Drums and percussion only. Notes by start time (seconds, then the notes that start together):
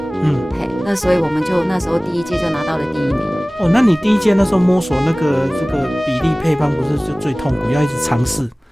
0.13 snare
0.23 snare
0.32 snare
0.51 kick
0.60 snare
0.70 snare
0.78 snare
0.85 snare
0.93 snare
1.03 kick
1.15 snare
1.23 snare
1.41 snare
1.52 snare
1.62 snare
1.80 kick
1.90 snare
2.01 snare
2.09 snare
2.16 snare
2.25 snare
2.33 kick
2.44 snare
2.56 snare
2.63 snare
2.71 snare
2.82 snare
2.93 snare
3.10 kick
3.20 snare
3.31 snare
3.39 snare
3.48 snare
3.55 snare
3.63 kick
3.74 snare
3.85 snare
4.02 snare
4.13 snare
4.24 snare
4.40 kick
4.50 snare
4.60 snare
4.69 snare
4.76 snare
4.85 snare
4.92 kick
5.03 snare
5.13 snare
5.32 snare
5.43 snare
5.53 snare
5.69 kick
5.80 snare
5.89 snare
5.98 snare
6.06 snare
6.15 snare
6.21 kick
6.33 snare
6.44 snare
6.59 snare
6.70 snare
6.81 snare
6.97 kick
7.06 snare
7.26 snare
7.34 snare
7.42 snare
7.49 kick
7.62 snare
7.73 snare
7.80 snare
7.88 snare
8.07 snare
8.17 snare
8.25 kick
8.33 snare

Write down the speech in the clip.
嗯，嘿，那所以我们就那时候第一届就拿到了第一名。哦，那你第一届那时候摸索那个这个比例配方，不是就最痛苦，要一直尝试。